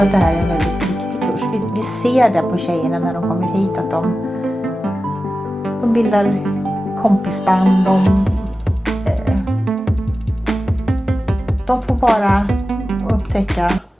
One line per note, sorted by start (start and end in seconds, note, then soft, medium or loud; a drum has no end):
0.00 0.19 G1 loud
0.00 1.63 G2 loud
0.00 0.21 D3 medium
0.00 0.41 G3 loud
0.00 0.80 G3 medium
0.00 0.61 B3 medium
0.00 1.01 B3 medium
0.00 0.21 D4 medium
0.00 1.59 D4 medium
0.00 1.59 G4 medium
0.00 1.59 B4 medium
0.00 1.59 G5 medium
0.00 closed hi-hat medium
0.11 closed hi-hat medium
0.21 0.40 G1 loud
0.21 1.22 D3 medium
0.21 1.18 G5 medium
0.21 kick loud
0.21 closed hi-hat medium
0.31 closed hi-hat medium
0.41 0.60 G1 loud
0.41 1.20 G3 loud
0.41 closed hi-hat medium
0.61 0.81 G1 loud
0.61 1.00 B3 medium
0.61 snare loud
0.61 clap medium
0.61 open hi-hat medium
0.71 closed hi-hat medium
0.81 1.62 G3 medium
0.81 1.62 D4 medium
0.81 snare loud
0.81 clap medium
0.81 closed hi-hat medium
1.02 1.62 B3 medium
1.02 closed hi-hat medium
1.12 closed hi-hat medium
1.22 1.62 G3 medium
1.22 1.41 B3 medium
1.22 1.41 A5 medium
1.22 closed hi-hat soft
1.27 closed hi-hat medium
1.32 closed hi-hat medium
1.37 closed hi-hat medium
1.42 1.62 D3 medium
1.42 1.62 B3 medium
1.42 1.61 B5 medium
1.42 closed hi-hat medium
1.48 closed hi-hat medium
1.55 closed hi-hat medium
1.62 2.62 A2 medium
1.62 2.41 A3 medium
1.62 closed hi-hat medium
1.69 closed hi-hat medium
1.75 closed hi-hat medium
1.82 2.83 E3 medium
1.82 2.79 C6 medium
2.02 2.81 A3 medium
2.22 2.61 C4 medium
2.42 3.22 A3 medium
2.42 3.43 E4 medium
2.62 3.63 C4 medium
2.83 3.62 A3 medium
2.83 3.02 C4 medium
3.03 3.42 E3 medium
3.03 4.24 C4 medium
3.23 4.23 A2 medium
3.23 4.02 A3 loud
3.43 4.44 E3 medium
3.43 4.40 A5 medium
3.63 4.42 A3 medium
3.83 4.22 C4 medium
4.04 4.84 A3 medium
4.04 4.84 E4 medium
4.23 4.84 C4 medium
4.44 4.84 A3 medium
4.44 4.63 C4 medium
4.64 4.84 E3 medium
4.64 4.84 C4 medium
4.84 5.85 G2 medium
4.84 5.63 G3 medium
5.04 6.05 D3 medium
5.04 6.01 B5 medium
5.24 6.03 G3 medium
5.45 5.83 B3 medium
5.64 6.44 G3 medium
5.64 6.65 D4 medium
5.84 6.85 B3 medium
6.05 6.84 G3 medium
6.05 6.24 B3 medium
6.25 6.64 D3 medium
6.25 7.46 B3 medium
6.45 7.46 G2 medium
6.45 7.24 G3 medium
6.65 7.66 D3 medium
6.65 7.62 G5 medium
6.86 7.64 G3 medium
7.06 7.44 B3 medium
7.26 8.06 G3 medium
7.26 8.06 D4 medium
7.26 reverse cymbal medium
7.46 8.06 B3 medium
7.66 8.06 G3 medium
7.66 7.85 B3 medium
7.66 7.85 A5 medium
7.86 8.06 D3 medium
7.86 8.06 B3 medium
7.86 8.05 B5 medium
8.06 8.26 A1 loud
8.06 8.86 A3 loud
8.06 kick loud
8.06 closed hi-hat medium
8.06 crash medium
8.16 closed hi-hat medium
8.26 8.65 A1 loud
8.26 kick loud
8.26 closed hi-hat medium
8.36 closed hi-hat medium
8.46 closed hi-hat soft
8.53 closed hi-hat medium
8.60 closed hi-hat medium
8.66 9.05 A1 loud
8.66 kick medium
8.66 closed hi-hat medium
8.76 closed hi-hat medium
8.87 9.66 A3 medium
8.87 snare loud
8.87 clap medium
8.87 closed hi-hat medium
9.07 9.26 A1 loud
9.07 kick medium
9.07 closed hi-hat medium
9.17 closed hi-hat medium
9.27 9.49 A1 loud
9.27 9.46 C4 medium
9.27 kick medium
9.27 closed hi-hat medium
9.37 closed hi-hat medium
9.47 9.66 A2 loud
9.47 10.68 C4 medium
9.47 closed hi-hat medium
9.67 10.47 A3 loud
9.67 closed hi-hat medium
9.77 closed hi-hat medium
9.87 10.07 A1 loud
9.87 kick loud
9.87 closed hi-hat medium
9.97 closed hi-hat medium
10.08 10.27 A1 loud
10.08 closed hi-hat soft
10.14 closed hi-hat medium
10.21 closed hi-hat medium
10.27 10.66 A1 loud
10.27 closed hi-hat medium
10.38 closed hi-hat medium
10.48 11.28 A3 medium
10.48 snare loud
10.48 clap medium
10.48 closed hi-hat medium
10.68 10.87 A1 loud
10.68 kick loud
10.68 closed hi-hat medium
10.78 closed hi-hat medium
10.88 11.07 A1 loud
10.88 11.07 C4 medium
10.88 kick medium
10.88 closed hi-hat medium
10.98 closed hi-hat medium
11.08 11.27 A1 loud
11.08 11.28 C4 medium
11.08 kick medium
11.08 closed hi-hat medium
11.28 11.48 G1 loud
11.28 12.08 G3 loud
11.28 kick loud
11.28 closed hi-hat medium
11.38 closed hi-hat medium
11.48 11.87 G1 loud
11.48 kick loud
11.48 closed hi-hat medium
11.58 closed hi-hat medium
11.69 closed hi-hat soft
11.75 closed hi-hat medium
11.82 closed hi-hat medium
11.88 12.08 G1 loud
11.88 kick medium
11.88 closed hi-hat medium
11.98 closed hi-hat medium
12.09 12.88 G3 medium
12.09 snare loud
12.09 clap medium
12.09 closed hi-hat medium
12.29 12.48 G1 loud
12.29 kick medium
12.29 closed hi-hat medium
12.39 closed hi-hat medium
12.49 13.07 G1 loud
12.49 12.68 B3 medium
12.49 kick medium
12.49 closed hi-hat medium
12.59 closed hi-hat medium
12.69 13.78 B3 medium
12.69 closed hi-hat medium
12.89 13.69 G3 medium
12.89 closed hi-hat medium
13.00 closed hi-hat medium
13.10 13.29 G1 loud
13.10 kick loud
13.10 closed hi-hat medium
13.19 closed hi-hat medium
13.30 13.49 G1 loud
13.30 closed hi-hat medium
13.49 13.78 G1 loud
13.49 snare medium
13.49 clap medium
13.49 open hi-hat medium
13.60 closed hi-hat medium
13.70 13.78 G3 medium
13.70 snare loud
13.70 clap medium
13.70 closed hi-hat medium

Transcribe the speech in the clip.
att det här är en väldigt viktig kurs. Vi, vi ser det på tjejerna när de kommer hit att de, de bildar kompisband. De, eh, de får bara upptäcka